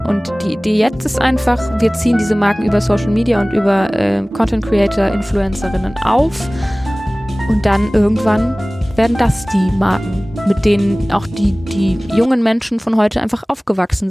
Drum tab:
HH |----------------|----------------|----------------|x-xxx-xxx-xxx-xx|
SD |----------------|----------------|----------------|--r-------r-----|
BD |----------------|----------------|----------------|o---o---o---o---|

HH |x-xxx-xxx-xxx-xx|x-xxx-xxx-xxx-xx|x-xxx-xxx-xxx-xx|
SD |--r-------r-----|--r-------r-----|--r-------r--r-r|
BD |o---o---o---o---|o---o---o---o---|o---o---o---o---|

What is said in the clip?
Und die Idee jetzt ist einfach, wir ziehen diese Marken über Social Media und über äh, Content Creator, Influencerinnen auf und dann irgendwann werden das die Marken, mit denen auch die, die jungen Menschen von heute einfach aufgewachsen